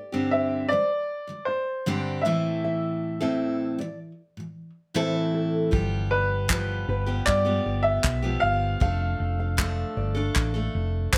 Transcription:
Already playing: G4 D5
0.12 G2 D3 G3 C4 D4 G4
0.31 C5 E5
0.69 G2 D3 C5 D5
0.73 G3
1.27 G2 D3 G3
1.45 C5 D5
1.86 G2 D3 G3 C4 D4 G4
2.22 A2 E5
2.26 E3 C4 E4 A4
2.64 E5
3.21 A2 E3 C4 E4 A4 E5
3.78 A2 E3 D5
4.37 A2 E3
4.94 A2 E3 C4 E4 A4 C5
5.34 A4
5.71 G1 F3 G3 B3 G4, kick
6.11 B4 D5
6.48 F3 G3 B3 G4 B4, kick, clap
6.88 G1 B4
7.06 F3 G3 B3 G4
7.26 G2 D5, kick, clap
7.45 F3 G3 B3 G4
7.66 G1 D5
7.83 E5
8.04 B1, kick, clap
8.22 F3 G3 B3 G4
8.40 G1 F5
8.80 F1 F3 A3 D4 A4 F5, kick
9.20 F1
9.39 F5
9.57 F3 A3 D4 A4, kick, clap
9.97 G1 D5
10.15 A3 D4 A4
10.36 A1, kick, clap
10.54 A3 D4 A4
10.75 F1
11.13 F1 C5, kick, clap

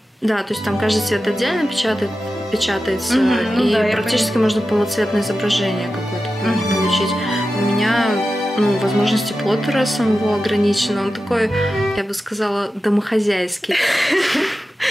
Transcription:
0.50 G2 B3 D4 B4 B5
0.74 G5
0.97 F#5
1.20 G3 B3 G4 E5
1.65 D5
1.87 G2 G3 C4 G4 C5 E5
2.11 D4
2.33 E4
2.55 E2 E4 C5
2.78 B4
3.00 A4
3.23 F#2 A3 D4 A4 C5 A5
3.45 F#5
3.67 E5
3.90 A2 F#3 D4 D5
4.35 C5
4.57 G2 G3 B3 B4 D5 E5
4.79 B3
5.02 C4
5.24 B2 G3 D4 G4
5.47 A3
5.70 B3
5.91 A2 D4 A4 D5 F#5
6.37 A5
6.59 F#2 A3 D5 D6
6.82 C6
7.26 B2 B3 G4 D5 B5
7.49 A5
7.94 G3 B3 D4 B4 D5 G5
8.63 C3 A3 C4 E4 E5 A5
8.86 F#5
9.09 E5
9.32 D3 A3 C4 F#4 D5
9.56 E5
9.80 F#5
10.04 G2 G3 B3 G4 D5 G5
10.77 B2
11.01 G2
11.26 F#2
11.49 G1 G2 B3 B4 E5 G5
11.73 A1 G4

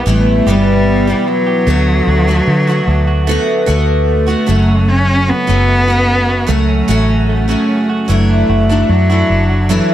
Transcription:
Already playing: B3 E4 G4
0.06 A1 E2 B2 E3 G3 A3 B3 E4
0.26 E4
0.46 G1 E2 B2 E3 G3 B3 E4 G4
0.67 E4
0.86 B3
1.07 E2 B2 E3 B3 E4 G4
1.27 F#3 E4
1.47 G4
1.67 D2 D3 A3 B3 F#4
1.88 D4
2.07 D2 F#4
2.28 D3 A3 B3 D4 F#4
2.47 D3 A3
2.67 A3 B3 F#4
2.87 D2 D4
3.07 F#4
3.27 D3 A3 B3 F#4
3.47 D4
3.66 D2 D3 A3 B3 F#4
3.87 D4
4.08 A3
4.27 D3 A3 B3 F#4
4.46 F#1 F#2 C#3 F#3 A3 C#4 F#4
4.68 F#4
4.88 A3 C#4
5.08 C#4
5.28 B3 F#4
5.47 F#1 F#2 C#3 F#3 A3 C#4 F#4
5.68 A3
5.88 F#3 A3 C#4 F#4
6.08 C#4
6.29 F#4
6.47 C#2 F#2 C#3 F#3 A3 C#4 F#4
6.69 C#4
6.88 A1 F#2 C#3 F#3 A3 C#4 F#4
7.09 C#4
7.29 A3
7.48 F#2 C#3 F#3 A3 C#4 F#4
7.69 C#4
7.89 F#4
8.08 F#1 E3 F#3 A3 D4 E4
8.29 D4
8.49 F#1 F#4
8.69 F#3 A3 D4 E4
8.89 F#2 F#3 A3
9.10 A3 D4 E4 F#4
9.30 F#1 D4
9.50 F#4
9.69 E3 F#3 A3 D4 E4
9.90 D4

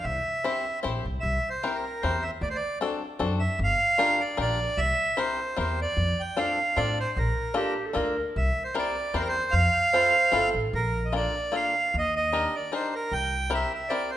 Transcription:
0.04 C2 E5
0.44 C4 E4 G4 C5
0.83 A#1 C4 E4 G4 C5
1.05 C2
1.20 C2 E5
1.50 C5
1.63 C4 E4 G4 A#4
1.75 A#4
2.02 E2 C4 E4 G4 A#4 C5
2.22 E5
2.41 D2 D5
2.50 C5
2.55 D5
2.81 C4 D4 F#4 A4
3.19 F#2 C4 D4 F#4 A4
3.40 E5
3.59 G1
3.64 F5
3.98 D4 F4 G4 A#4
4.21 D5
4.37 A#1 D4 F4 G4 A#4 D5
4.77 C2 E5
5.17 C4 E4 G4 A#4 C5
5.56 E2 C4 E4 G4 A#4 C5
5.82 D5
5.97 F2
6.20 G5
6.37 C4 D4 F4 A4 F5
6.76 A2 C4 D4 F4 A4 D5
7.00 C5
7.17 A#1 A#4
7.54 A#3 D4 F4 G4 A4
7.86 A4
7.93 D2 A#3 D4 F4 A4 A#4
8.36 C2 E5
8.64 C5
8.74 C4 E4 G4 A#4 D5
9.14 E2 C4 E4 G4 A#4 C5
9.20 A#4
9.28 C5
9.51 F2 F5
9.93 C4 E4 F4 A4 C5
10.32 G1 C4 E4 F4 A4
10.54 A1
10.73 A#1 A#4
11.05 D#5
11.12 A#3 D4 F4 A4 D5
11.52 A#3 D4 F4 A4 F5
11.94 D#2
11.98 D#5
12.16 D#5
12.32 D4 D#4 G4 A#4
12.56 D5
12.72 D4 D#4 G4 A#4 C5
12.95 A#4
13.12 C2 G5
13.50 C4 E4 G4 A#4
13.55 E5
13.74 E5
13.89 C4 E4 G4 A#4 D5
14.11 C5

